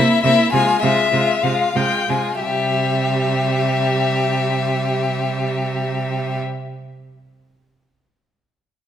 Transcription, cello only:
0.24 C3
0.53 C3
0.83 C3
1.13 C3
1.44 C3
1.76 C3
2.10 C3
2.43 C3

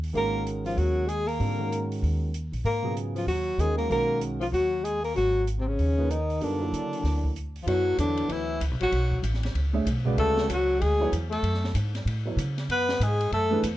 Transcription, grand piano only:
0.13 D#3 G#3 C#4 F#4 A#4
1.39 D3 G3 C4 F4 A4
1.59 D#3 G#3 C#4 F#4 A#4
2.83 C#3 F#3 B3 F4 G#4
3.58 D#3 G#3 C#4 F#4 A#4
3.90 D#3 G#3 C#4 F#4 A#4
5.97 F3 A#3 D#4 G#4 B4
6.41 G3 B3 D#4 F4 A#4
6.60 F#3 A#3 E4 A4 D5
7.67 F#3 B3 E4 A4 C#5
9.73 A3 D4 G#4 C#5 E5
10.05 C#3 G#3 F#4 B4 D5
11.00 F#3 B3 E4 A4 C#5
12.25 F#3 B3 E4 A4 C#5
13.50 E3 A3 D4 G#4 B4

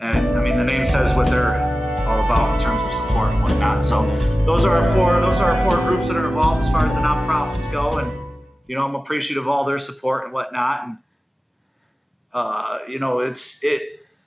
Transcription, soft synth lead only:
0.09 C#5
0.15 D5
0.51 E5
0.89 F#5
1.98 A5
2.31 B5 C#6
4.60 D5
4.89 D#5
4.98 E5
5.35 F#5
6.45 G5
6.81 A5
7.56 A5
7.92 B5

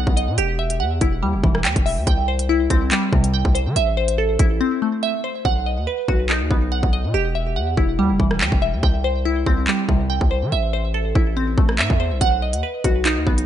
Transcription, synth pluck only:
Already playing: B3 D#4 F#4 B4 D#5 F#5
0.17 D#5
0.38 G4
0.59 E5
0.80 F#5
1.01 E4
1.23 G3
1.44 E3
1.65 G5
1.86 E5
2.07 G5
2.28 C5
2.49 E4
2.70 C4
2.92 G3
3.13 C3
3.34 G5
3.55 C5
3.76 E5
3.97 C5
4.18 A4
4.39 E4
4.61 C4
4.82 A3
5.03 E5
5.24 C5
5.45 F#5
5.66 D#5
5.87 B4
6.09 F#4
6.29 D#4
6.51 B3
6.72 F#5
6.93 D#5
7.14 G4
7.35 E5
7.56 F#5
7.78 E4
7.99 G3
8.20 E3
8.41 G5
8.62 E5
8.83 G5
9.04 C5
9.25 E4
9.46 C4
9.68 G3
9.89 C3
10.10 G5
10.31 C5
10.52 E5
10.73 C5
10.94 A4
11.16 E4
11.37 C4
11.58 A3
11.79 E5
12.00 C5
12.21 F#5
12.42 D#5
12.63 B4
12.85 F#4
13.05 D#4
13.27 B3

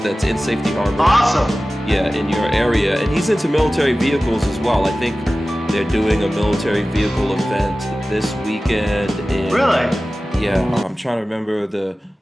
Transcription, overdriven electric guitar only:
0.01 A2 E3 A3 C4 E4
0.21 D3 A3 D4 F4
0.42 D3 A3 D4 F4
0.64 D3 A3 D4 F4
0.85 D3 A3 D4 F4
1.06 D3 A3 D4 F4
1.28 D3 A3 D4 F4
1.48 D3 A3 D4 F4
1.69 D3 A3 D4 F4
1.89 D3 A3 D4 F4
2.11 D3 A3 D4 F4
2.31 D3 A3 D4 F4
2.51 D3 A3 D4 F4
2.73 D3 A3 D4 F4
2.94 D3 A3 D4 F4
3.16 D3 A3 D4 F4
3.35 D3 A3 D4 F4
3.57 E3 G3 B3 E4
3.77 E3 G3 B3 E4
3.99 E3 G3 B3 E4
4.20 E3 G3 B3 E4
4.41 E3 G3 B3 E4
4.62 E3 G3 B3 E4
4.84 E3 G3 B3 E4
5.05 E3 G3 B3 E4
5.27 E3 G3 B3 E4
5.47 E3 G3 B3 E4
5.67 E3 G3 B3 E4
5.89 E3 G3 B3 E4
6.09 E3 G3 B3 E4
6.30 E3 G3 B3 E4
6.51 E3 G3 B3 E4
6.73 E3 G3 B3 E4
6.94 C3 G3 C4 E4
8.00 C3 G3 C4 E4
8.21 C3 G3 C4 E4
8.63 E3 G3 B3 E4
9.68 E3 G3 B3 E4
9.88 E3 G3 B3 E4
10.33 B2 F#3 B3 D4

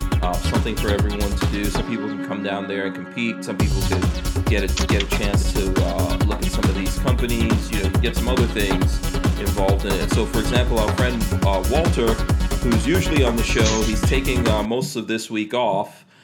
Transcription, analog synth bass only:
0.01 F#1
0.23 E1
0.34 E1
0.44 E2
0.77 E1
0.88 E2
1.21 B1
1.31 B1
1.64 E1
1.75 E1
3.71 F#1
3.81 F#1
3.92 F#2
4.25 F#1
4.36 F#2
4.68 C#2
4.79 C#2
5.12 F#1
5.23 F#1
5.44 F#1
5.55 F#1
5.66 F#1
5.99 F#2
6.10 F#1
6.42 F#1
6.53 F#1
6.86 F#1
6.97 F#1
7.18 E1
7.29 E1
7.40 E2
7.73 E1
7.84 E2
8.16 B1
8.27 B1
8.60 E1
8.71 E1
8.92 E1
9.03 E1
9.14 E1
9.47 E2
9.58 E1
9.90 E1
10.01 E1
10.34 E1
10.44 E1
10.66 F#1
10.77 F#1
10.88 F#2
11.21 F#1
11.31 F#2
11.64 C#2
11.75 C#2
12.07 F#1
12.18 F#1
12.40 F#1
12.51 F#1
12.62 F#1
12.94 F#2
13.05 F#1
13.38 F#1
13.49 F#1
13.81 F#1
13.92 F#1
14.14 E1
14.25 E1
14.36 E2

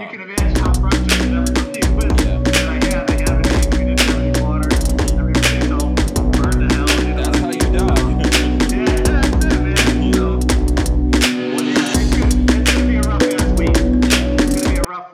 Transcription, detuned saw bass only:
0.38 B1
1.82 B1
2.82 F#1
3.27 B1
3.99 A1
4.17 B1
4.71 B1
5.98 F#1
6.16 B1
7.61 B1
8.60 F#1
9.05 B1
9.77 A1
9.96 B1
10.50 B1
11.94 B1
13.39 B1
14.39 F#1

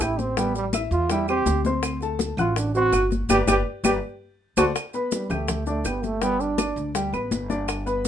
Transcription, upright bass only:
0.00 A1
0.91 E2
1.46 D2
2.37 A1
2.92 G1
3.29 G1
3.47 G1
3.84 G1
4.57 D2
5.30 D2
5.84 G1
6.76 D2
7.12 A1
7.31 G1

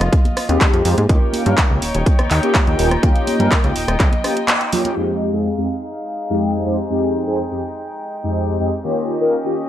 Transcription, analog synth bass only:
0.01 F1
0.49 D#2
0.61 F2
0.74 F2
0.85 F2
0.98 G#2
1.09 D#2
1.46 G2
1.71 C#2
1.82 D#1
1.95 D#1
2.19 D#2
2.31 D#2
2.67 D#2
2.79 D#1
3.03 D#2
3.40 G2
3.64 C#2
3.76 D#1
3.88 D#1
4.00 C#2

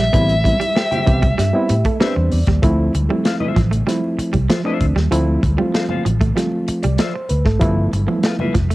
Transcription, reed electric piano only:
0.13 G3 B3 C4 E4
0.44 G3 B3 C4 E4
0.60 C4 E4
0.91 C4 D4
1.06 G3 B3 C4 G4
1.37 C4 D4
1.53 G3 B3 C4 E4
1.69 G4
1.85 C4 E4 A4
2.00 G3 B3 C4 D4 B4
2.16 C5
2.32 D5
2.62 F3 A3 C4 E4
3.09 F3 A3 C4 E4
3.87 F3 A3 C4 E4
4.64 F3 A3 C4 D4
5.11 F3 A3 C4 E4
5.57 F3 A3 C4 F4
6.35 F3 A3 C4 F4
6.83 D5
7.14 C5
7.29 B4
7.45 A4
7.60 F3 A3 B3 E4
8.06 F3 A3 B3 E4

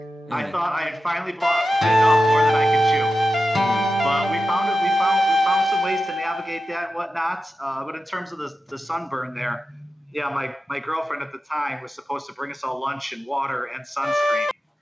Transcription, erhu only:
1.41 F5
1.61 G5
1.83 A5
2.27 A5
2.48 G5
3.14 G5
3.34 F5
3.57 G5
4.00 F5
4.23 G5
14.04 D5

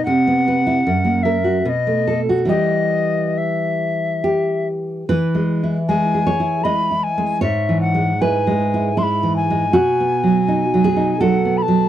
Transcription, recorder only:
0.05 F#5
1.23 E5
1.65 D#5 E5
2.49 D#5
3.37 E5
5.88 G#5
6.63 B5
7.03 G#5
7.43 E5
7.81 F#5
8.21 G#5
8.98 C6
9.02 B5
9.36 G#5
11.21 F#5
11.57 B5
11.62 A5

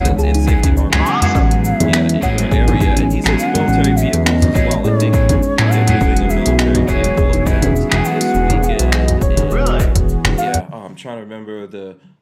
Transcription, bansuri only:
Already playing: F#5
0.18 A5
0.22 G#5
1.06 G#5
1.10 F#5
1.64 E5
2.22 F#5
2.52 G#5
3.39 F#5
3.97 E5
4.26 D#5
4.84 C#5
5.71 F#5
6.30 E5
6.59 D#5
6.67 E5
6.75 D#5
6.89 C#5
7.47 E5
7.99 G#5
8.06 F#5
8.63 E5
8.92 D#5
9.21 C#5
10.38 F#5

